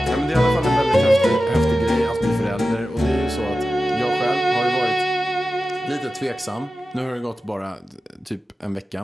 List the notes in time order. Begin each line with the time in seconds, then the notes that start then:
Already playing: C#2 F#4
0.06 C#3 E3 F#3 A3 C#4 E4 F#4 A4
0.35 B1 B2 F#3 A3 D#4 F#4 B4
0.64 B2 F#3 A3 D#4 F#4 A4 B4
0.93 F#2 B2 F#3 A3 D#4 F#4 B4 C#5
1.21 B2 F#3 A3 D#4 F#4 A#4 B4
1.42 A#4
1.54 D#2 D#3 A#3 C#4 G4 A#4
1.88 D#3 A#3 C#4 G4 A#4
2.21 A#1 D#3 A#3 C#4 G4 A#4
2.58 D#3 A#3 C#4 G4 A#4
2.97 D2 D3 F#3 A3 C#4 F#4 A4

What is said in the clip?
Nej, men det är i alla fall en väldigt häftig, häftig grej att bli förälder. Och det är ju så att jag själv har ju varit lite tveksam. Nu har det gått bara typ en vecka.